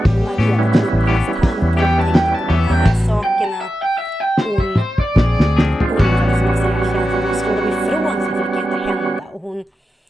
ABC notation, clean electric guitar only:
X:1
M:4/4
L:1/8
Q:"Swing 16ths" 1/4=77
K:Amix
V:1 name="Clean electric guitar"
z [E,B,CG] z [E,B,CG] z [E,B,CG] z [E,B,CG] | z6 z [=F,=CD_A] | [G,B,CF]8 |]